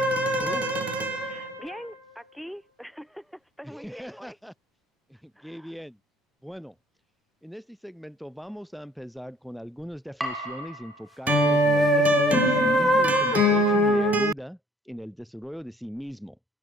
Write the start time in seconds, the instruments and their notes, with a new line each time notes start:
Already playing: koto C3, shakuhachi C5
0.03 koto C5
0.11 koto C5
0.16 koto C5
0.26 koto C5
0.34 koto C5
0.40 koto C5
0.46 koto C5
0.53 koto C5
0.62 koto C5
0.69 koto C5
0.75 koto C5
0.81 koto C5
0.87 koto C5
0.93 koto C5
1.00 koto C5
10.21 taiko rim
11.27 koto D3 D5, shakuhachi D5
12.05 koto D5
12.30 koto C5, shakuhachi C5 D5, taiko high
13.04 koto D5
13.08 koto C5
13.34 koto G#3 G#4, shakuhachi G#4
14.13 koto G#4